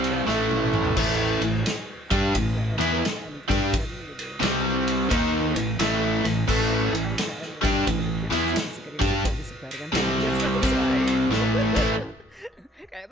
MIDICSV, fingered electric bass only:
0, 0, Header, 1, 3, 480
1, 0, Start_track
1, 0, Tempo, 689655
1, 672, Time_signature, 4, 2, 24, 8
1, 9045, End_track
2, 0, Start_track
2, 0, Title_t, "Fingered electric bass"
2, 0, Program_c, 0, 33
2, 0, Note_on_c, 0, 36, 93
2, 163, Note_off_c, 0, 36, 0
2, 186, Note_on_c, 0, 33, 89
2, 642, Note_off_c, 0, 33, 0
2, 678, Note_on_c, 0, 33, 89
2, 969, Note_off_c, 0, 33, 0
2, 984, Note_on_c, 0, 33, 70
2, 1140, Note_off_c, 0, 33, 0
2, 1471, Note_on_c, 0, 43, 97
2, 1624, Note_off_c, 0, 43, 0
2, 1640, Note_on_c, 0, 33, 89
2, 1931, Note_off_c, 0, 33, 0
2, 1941, Note_on_c, 0, 40, 96
2, 2099, Note_off_c, 0, 40, 0
2, 2436, Note_on_c, 0, 43, 98
2, 2587, Note_off_c, 0, 43, 0
2, 3078, Note_on_c, 0, 36, 93
2, 3529, Note_off_c, 0, 36, 0
2, 3559, Note_on_c, 0, 39, 101
2, 3851, Note_off_c, 0, 39, 0
2, 3861, Note_on_c, 0, 33, 85
2, 4020, Note_off_c, 0, 33, 0
2, 4031, Note_on_c, 0, 33, 94
2, 4326, Note_off_c, 0, 33, 0
2, 4347, Note_on_c, 0, 33, 84
2, 4502, Note_off_c, 0, 33, 0
2, 4516, Note_on_c, 0, 33, 93
2, 4809, Note_off_c, 0, 33, 0
2, 4821, Note_on_c, 0, 33, 80
2, 4979, Note_off_c, 0, 33, 0
2, 5311, Note_on_c, 0, 43, 98
2, 5465, Note_off_c, 0, 43, 0
2, 5482, Note_on_c, 0, 33, 90
2, 5771, Note_off_c, 0, 33, 0
2, 5790, Note_on_c, 0, 40, 103
2, 5943, Note_off_c, 0, 40, 0
2, 6272, Note_on_c, 0, 43, 97
2, 6424, Note_off_c, 0, 43, 0
2, 6915, Note_on_c, 0, 36, 95
2, 7365, Note_off_c, 0, 36, 0
2, 7400, Note_on_c, 0, 36, 100
2, 7847, Note_off_c, 0, 36, 0
2, 7861, Note_on_c, 0, 33, 86
2, 8157, Note_off_c, 0, 33, 0
2, 8184, Note_on_c, 0, 33, 95
2, 8337, Note_off_c, 0, 33, 0
2, 9045, End_track
3, 0, Start_track
3, 0, Title_t, "Muted fingered electric bass strokes"
3, 2120, Note_on_c, 9, 29, 38
3, 2189, Note_off_c, 9, 29, 0
3, 5965, Note_on_c, 9, 29, 42
3, 6035, Note_off_c, 9, 29, 0
3, 9045, End_track
0, 0, End_of_file